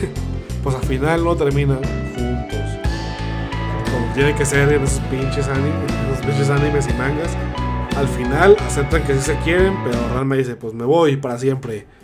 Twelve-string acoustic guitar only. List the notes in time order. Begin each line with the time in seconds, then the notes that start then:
Already playing: F3 A3 C4 G4
0.15 F3 A3 C4 G4
0.33 A3 C4 G4
0.66 A3 C4 G4
0.84 C3 E3 G3 D4 E4
1.17 E3 G3 D4 E4
1.34 G3 D4 E4
1.69 G3 D4 E4
1.85 C3 E3 G3 D4 E4
2.17 E3 G3 D4 E4
2.35 G3 D4 E4
2.69 G3 D4 E4
2.87 A2 A3 B3 C#4 E4
3.04 B3 C#4 E4
3.38 B3 C#4 E4
3.54 A3 B3 C#4 E4
3.88 A2 A3 B3 C#4 E4
4.04 B3 C#4 E4
4.38 B3 C#4 E4
4.54 A3 B3 C#4 E4
4.86 A2 A3 B3 C#4 E4
5.03 B3 C#4 E4
5.37 B3 C#4 E4
5.54 A3 B3 C#4 E4
5.88 A2 A3 B3 C#4 E4
6.04 B3 C#4 E4
6.37 B3 C#4 E4
6.55 A3 B3 C#4 E4
6.88 B2 F#3 B3 D4 F#4 C#5
7.05 B3 D4 F#4 C#5
7.39 B3 D4 F#4 C#5
7.56 B3 D4 F#4 C#5
7.90 B2 F#3 B3 D4 F#4 C#5
8.08 B3 D4 F#4 C#5
8.40 B3 D4 F#4 C#5
8.57 B3 D4 F#4 C#5
8.90 B2 F#3 B3 D4 F#4 C#5
9.08 B3 D4 F#4 C#5
9.41 B3 D4 F#4 C#5
9.57 B3 D4 F#4 C#5
9.91 B2 F#3 B3 D4 F#4 C#5
10.07 B3 D4 F#4 C#5